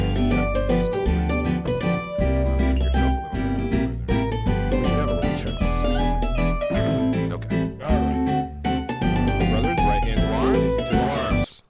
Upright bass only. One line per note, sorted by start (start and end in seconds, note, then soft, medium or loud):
0.00 0.82 G1 medium
1.05 1.96 D2 medium
2.18 3.10 C2 medium
3.32 3.63 G1 medium
3.71 4.03 A#1 medium
4.08 4.41 A1 medium
4.46 4.77 G1 loud
4.85 5.17 G1 medium
5.22 5.55 F1 medium
5.60 6.51 E1 medium
6.74 7.65 A1 loud
7.88 8.79 D2 loud
9.01 9.62 G1 loud
9.78 10.08 E1 medium
10.16 10.77 A1 loud
10.92 11.22 D2 medium
11.29 11.44 G1 medium